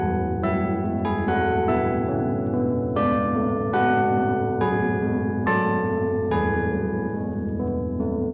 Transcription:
church bells
Already playing: A4 F#5
0.02 E3
0.43 F#3 E5
0.84 G#3
1.05 G#5
1.27 A3 B4 F#5
1.68 B3 E5
2.08 C#4
2.53 B3
2.95 G#3 D5
3.35 A3
3.73 G#3 B4 F#5
4.17 A3
4.61 F#3 G#5
5.02 G#3
5.46 F#3 D5 A5
5.89 A3
6.31 E3 B4 G#5
6.71 F#3
7.14 G#3
7.59 B3
8.00 A3

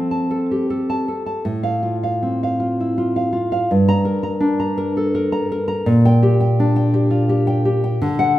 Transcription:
nylon-string guitar
Already playing: F3 C4 A4
0.11 A5
0.31 A4
0.51 G4
0.70 A4
0.90 A5
1.08 A4
1.26 A5
1.45 A2
1.63 F5
1.83 F4
2.03 F5
2.23 C4
2.43 F5
2.60 F4
2.80 E4
2.98 F4
3.16 F5
3.33 F4
3.52 F5
3.71 G2
3.88 A#5
4.05 A#4
4.23 A#5
4.40 D4
4.60 A#5
4.78 A#4
4.97 A4
5.15 A#4
5.32 A#5
5.52 A#4
5.68 A#5
5.86 A#2
6.05 G5
6.23 G4
6.40 G5
6.60 D4
6.76 G5
6.94 G4
7.11 F4
7.29 G4
7.47 G5
7.65 G4
7.84 G5
8.02 D3
8.19 F#5

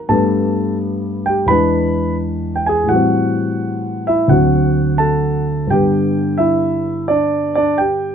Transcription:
grand piano
0.09 G2 G3 A3 B3 A4 A5
1.26 G4 G5
1.46 E2 E3 G#3 B4 B5
1.51 D4
2.56 G5
2.66 G#4 G#5
2.83 A2 E3
2.89 G3 F#4 F#5
2.94 C4
4.07 E4 E5
4.28 D2 D3 F#3 C4 F#4 F#5
4.98 A4 A5
5.67 G2 D3 G3 G5
5.72 B3 G4
6.38 E4 E5
7.08 D4 D5
7.55 D4 D5
7.78 G4 G5

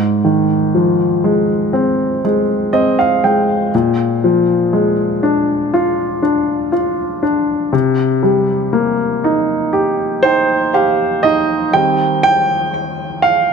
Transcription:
grand piano
Already playing: G#2
0.25 D#3
0.75 F3
1.24 G#3
1.73 C4
2.25 G#3
2.73 C4 D#5
2.99 F5
3.24 G#3 G5
3.75 A#2
4.24 F3
4.73 G#3
5.23 D4
5.74 F4
6.23 D4
6.72 F4
7.23 D4
7.73 C3
8.23 G3
8.73 A#3
9.24 D#4
9.73 G4
10.23 D#4 C5 G5
10.74 G4 F5
11.23 D#4 D#5
11.73 D#3 G3 C4 G5
12.23 G5
13.22 F5

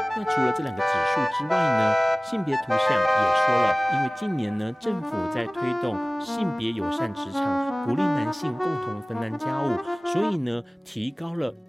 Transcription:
bandoneon
0.10 A5
0.26 A4 F#5
0.78 B4 D5 G5
1.16 A5
1.33 B5
1.50 B4 E5 G5
2.52 A5
2.70 C5 D#5 G5
2.86 A5
3.05 C5 D#5 G5
4.83 A#3
5.01 D4
5.11 D#4
5.37 F4
5.46 G4
5.56 F4
5.92 D4
6.27 A#3
6.81 D4
6.98 E4
7.16 D4
7.34 C#4
7.69 B3
7.87 C#4
7.97 D4
8.24 D#4
8.42 F#4
8.59 F#4
9.14 A#3
9.32 D4
9.40 D#4
9.68 F4
9.76 G4
9.86 F4
10.03 F4
10.21 D#4

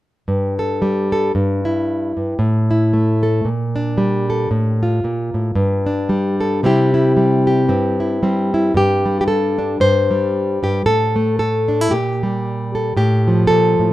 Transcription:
nylon-string guitar
0.28 G2
0.59 A4
0.82 G3
1.12 A4
1.35 G2
1.65 E4
2.17 G2
2.39 A2
2.71 E4
2.93 A3
3.23 A4
3.45 A#2
3.76 D4
3.98 G3
4.30 A4
4.51 A2
4.83 F4
5.04 A#2
5.34 A2
5.55 G2
5.86 D4
6.09 G3
6.41 A4
6.63 C3 G3 C4 E4 G4
6.94 E4
7.17 G3
7.47 G4
7.68 G2 C4
8.00 E4
8.23 G3 C4
8.54 E4
8.74 G2 G4
9.05 G3
9.21 G4
9.28 A4
9.58 D4
9.80 G2 C5
10.11 G3
10.63 G2 G4
10.86 A2 A4
11.16 A3
11.39 A4
11.68 D4
11.81 E4
11.91 A#2 G4
12.23 G3
12.75 A4
12.97 A2 G4
13.28 F3
13.47 A#2 A4
13.79 A2

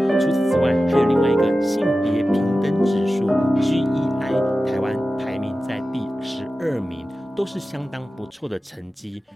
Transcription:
grand piano
0.09 G3 C4 G4 D5
0.51 F2 C5
0.93 G#3 D4 F4 G#4
1.15 A#4
1.37 G#3 D4 F4 C5
1.82 G2 D5
2.28 G3 B3 F4
2.79 G3 B3 F4
3.28 C2 G2 D#5
4.29 G4 C5
4.34 D#5

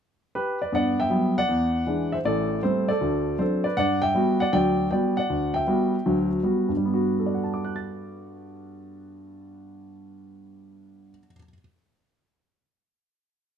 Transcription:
grand piano
0.35 G4 B4
0.62 B4 D5
0.72 G2 B3 D5 F#5
1.00 E5 G5
1.10 F#3 G3 B3
1.38 D5 F#5
1.49 E2
1.87 E3 G#3 D4
2.12 C5 E5
2.25 A1 A2 A4 D5
2.63 G3 A3 C4 A4 C5
2.88 A4 D5
3.01 D2
3.39 F#3 C4 D4 A4 C5
3.64 B4 D5
3.77 G2 D5 F#5
4.02 E5 G5
4.15 G3 B3 F#4
4.40 D5 F#5
4.53 D2 F#3 D5 G5
4.91 G3 B3 F#4 D5 G5
5.17 D5 F#5
5.30 D2
5.54 E5 G5
5.67 G3 B3 F#4
6.06 D2 F#3
6.43 G3 B3 F#4
6.69 G2
6.77 G3
6.85 B3
6.94 F#4
7.19 A4
7.26 D5
7.35 F#5
7.44 A5
7.54 D6
7.64 F#6
7.76 A6

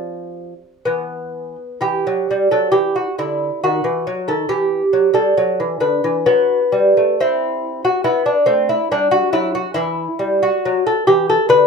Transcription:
lute
Already playing: F3 C4
0.85 E3 B3
1.81 E3 G4
2.07 F#3
2.31 G3
2.51 F#3 A4
2.72 E3 G4
2.96 F#4
3.18 D3 E4
3.64 D#3 F#4
3.84 E3
4.07 F#3
4.28 D#3 A4
4.49 E3 G4
4.93 F#3
5.14 G3 A4
5.37 F#3
5.60 E3
5.80 D3 B4
6.04 E3
6.26 F#3 B3
6.72 G3
6.97 A3
7.20 C4 E4
7.85 F#4
8.04 B3 E4
8.26 D4
8.46 A3 C4
8.69 E4
8.91 G3 D4
9.11 F#4
9.33 F#3 E4
9.55 F#4
9.74 E3 E4
10.19 G3
10.43 F#4
10.65 F#3
10.87 A4
11.07 E3 G4
11.29 A4
11.49 D3 B4

